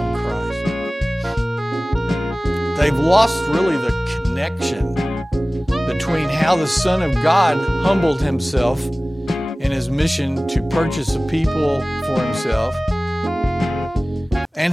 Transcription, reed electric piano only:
0.00 0.98 A#3 medium
0.00 0.98 C#4 medium
0.00 0.98 F4 medium
0.00 0.98 G#4 medium
1.72 2.26 C4 medium
1.72 2.26 C#4 medium
1.72 2.27 F4 medium
1.72 2.27 G#4 medium
2.44 2.71 C4 medium
2.44 2.72 C#4 medium
2.44 2.72 F4 medium
2.44 2.72 G#4 medium
2.81 3.86 C4 medium
2.81 3.86 C#4 medium
2.81 3.86 F4 medium
2.81 3.87 G#4 medium
4.60 5.14 C4 medium
4.60 5.14 C#4 medium
4.60 5.15 F4 medium
4.60 5.15 G#4 loud
4.60 4.94 F5 medium
4.96 5.15 G5 medium
5.16 5.65 G#5 medium
5.32 5.59 C4 medium
5.32 5.60 C#4 medium
5.32 5.60 F4 medium
5.32 5.60 G#4 loud
5.68 6.73 C4 medium
5.68 6.73 C#4 medium
5.68 6.74 F4 medium
5.68 6.74 A#4 medium
7.47 8.02 C4 medium
7.47 8.02 C#4 medium
7.47 8.02 F4 medium
7.47 8.03 G#4 medium
8.19 8.47 C4 medium
8.19 8.47 C#4 medium
8.19 8.47 F4 medium
8.19 8.48 G#4 medium
8.56 9.61 C4 medium
8.56 9.61 C#4 medium
8.56 9.62 F4 medium
8.56 9.62 G#4 loud
9.65 9.98 C#5 medium
10.00 10.34 D#5 medium
10.36 10.90 C4 medium
10.36 10.90 C#4 medium
10.36 10.91 F4 medium
10.36 10.91 G#4 medium
10.36 10.70 F5 medium
10.73 11.06 A#5 medium
11.08 11.35 C4 medium
11.08 11.35 C#4 medium
11.08 11.36 F4 medium
11.08 11.36 G#4 medium
11.08 11.42 G5 medium
11.44 12.49 A3 medium
11.44 12.49 C4 medium
11.44 12.50 D#4 medium
11.44 12.50 G#4 medium
13.23 13.78 A3 medium
13.23 13.78 C4 medium
13.23 13.78 D#4 medium
13.23 13.78 G#4 medium
13.95 14.23 A3 medium
13.95 14.23 C4 medium
13.95 14.23 D#4 medium
13.95 14.23 G#4 medium
14.31 14.45 A#3 medium
14.31 14.45 C#4 medium
14.31 14.45 F4 medium
14.31 14.45 F#4 medium

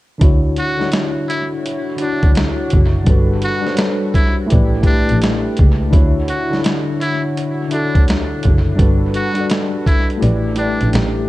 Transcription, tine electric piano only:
0.18 0.53 D3 medium
0.18 0.54 D4 medium
0.18 0.54 E4 medium
0.23 0.55 F#4 medium
0.23 0.56 C#5 medium
0.77 1.53 D3 medium
0.77 1.53 D4 medium
0.77 1.54 E4 medium
0.82 1.55 F#4 medium
0.82 1.56 C#5 medium
1.96 2.65 D3 medium
1.96 2.65 D4 medium
1.96 2.66 E4 medium
2.01 2.67 F#4 medium
2.01 2.68 C#5 medium
3.04 3.39 G3 medium
3.04 3.40 D4 medium
3.04 3.40 F#4 medium
3.09 3.41 A4 medium
3.09 3.42 B4 loud
3.61 4.37 G3 medium
3.61 4.38 D4 medium
3.61 4.39 F#4 medium
3.66 4.40 A4 medium
3.66 3.71 C5 medium
3.74 4.44 C#5 medium
4.46 4.79 A3 medium
4.46 4.80 E4 medium
4.46 4.81 G4 medium
4.51 4.81 B4 medium
4.51 4.82 D5 medium
4.81 5.50 A3 medium
4.81 5.51 E4 medium
4.81 5.51 G4 medium
4.86 5.52 B4 medium
4.86 5.53 D5 medium
5.90 6.24 D3 medium
5.90 6.25 D4 medium
5.90 6.26 E4 medium
5.94 6.27 F#4 medium
5.94 6.28 C#5 loud
6.50 7.25 D3 medium
6.50 7.25 D4 medium
6.50 7.26 E4 medium
6.54 7.27 F#4 medium
6.54 7.28 C#5 medium
7.68 8.36 D3 medium
7.68 8.37 D4 medium
7.68 8.38 E4 medium
7.73 8.38 F#4 medium
7.73 8.39 A4 medium
8.75 9.10 G3 medium
8.75 9.11 D4 medium
8.75 9.11 F#4 medium
8.79 9.12 A4 medium
8.79 9.13 B4 medium
9.34 10.10 G3 medium
9.34 10.11 D4 medium
9.34 10.11 F#4 medium
9.38 10.12 A4 medium
9.38 10.13 D5 medium
10.18 10.50 A3 medium
10.18 10.51 E4 medium
10.18 10.52 G4 medium
10.22 10.53 B4 medium
10.22 10.53 D5 loud
10.55 11.22 A3 medium
10.55 11.23 E4 medium
10.55 11.24 G4 medium
10.59 11.25 B4 medium
10.59 11.26 D5 medium

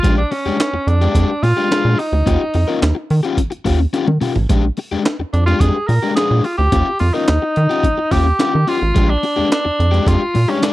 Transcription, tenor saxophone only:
0.00 0.17 F4 loud
0.18 0.33 D4 medium
0.31 0.89 C#4 loud
0.88 1.45 D4 medium
1.43 2.01 F4 loud
1.99 3.11 D#4 medium
5.33 5.45 D4 medium
5.46 5.61 F4 loud
5.60 5.89 G#4 loud
5.87 6.15 A#4 medium
6.15 6.46 G#4 loud
6.44 6.57 F4 medium
6.57 6.97 G4 loud
7.00 7.15 F4 medium
7.14 8.13 D#4 loud
8.12 8.70 G4 loud
8.68 9.11 F4 medium
9.10 9.51 D4 medium
9.52 10.09 D4 loud
10.08 10.51 F4 medium
10.49 10.65 C#4 medium
10.64 10.73 D4 medium

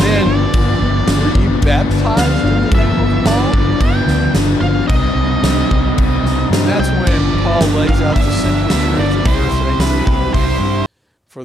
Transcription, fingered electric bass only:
0.00 0.19 G1 medium
0.25 0.45 G1 medium
0.54 0.74 G1 loud
0.80 1.00 G1 loud
1.07 1.27 G1 medium
1.36 1.55 G1 medium
1.62 1.82 G1 loud
1.89 2.09 G1 medium
2.17 2.36 D2 medium
2.43 2.63 G1 medium
2.71 2.91 G1 loud
2.97 3.17 G1 medium
3.24 3.45 G1 medium
3.54 3.73 G1 medium
3.80 4.00 G1 loud
4.07 4.27 D2 medium
4.34 4.54 G1 medium
4.60 4.80 G1 medium
4.89 5.09 C2 medium
5.15 5.35 C2 medium
5.43 5.62 C2 loud
5.71 5.91 C2 medium
5.98 6.17 C2 loud
6.23 6.43 C2 medium
6.50 6.70 G2 medium
6.79 6.99 C2 medium
7.07 7.29 G1 medium
7.34 7.56 G1 medium
7.61 7.83 G1 medium
7.89 8.11 G1 medium
8.16 8.38 G1 medium
8.44 8.65 G1 medium
8.72 8.93 D2 medium
8.98 9.20 G1 medium
9.25 9.47 C2 loud
9.52 9.74 C2 medium
9.78 10.00 C2 medium
10.06 10.28 C2 medium
10.35 10.56 C2 loud
10.60 10.82 G2 medium

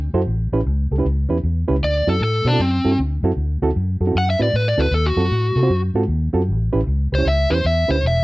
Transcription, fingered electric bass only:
0.14 0.24 F#2 medium
0.27 0.46 A1 medium
0.52 0.63 A1 medium
0.66 0.85 C#2 loud
0.91 1.02 C#2 medium
1.05 1.24 C#2 loud
1.29 1.40 E2 medium
1.43 1.63 E2 medium
1.69 1.80 C#2 medium
1.83 2.02 D2 medium
2.07 2.18 F#2 medium
2.21 2.40 A2 medium
2.45 2.56 B2 medium
2.59 2.79 F#2 medium
2.85 2.96 G2 medium
2.99 3.18 D2 medium
3.23 3.34 F#2 medium
3.37 3.56 D2 medium
3.62 3.73 D2 medium
3.76 3.95 F#2 medium
4.00 4.12 F#2 medium
4.15 4.34 F#2 medium
4.40 4.51 A2 medium
4.54 4.73 A2 medium
4.78 4.89 D2 medium
4.91 5.11 D#2 loud
5.16 5.28 F#2 medium
5.31 5.50 A2 medium
5.56 5.67 C3 medium
5.70 5.89 F#2 medium
5.94 6.05 G#2 medium
6.08 6.28 D#2 medium
6.34 6.50 F#2 medium
6.49 6.68 A1 medium
6.74 6.84 A1 medium
6.87 7.06 C#2 medium
7.12 7.23 C#2 medium
7.26 7.45 C#2 medium
7.50 7.61 E2 medium
7.65 7.84 E2 medium
7.89 8.00 D2 medium
8.03 8.22 E1 medium

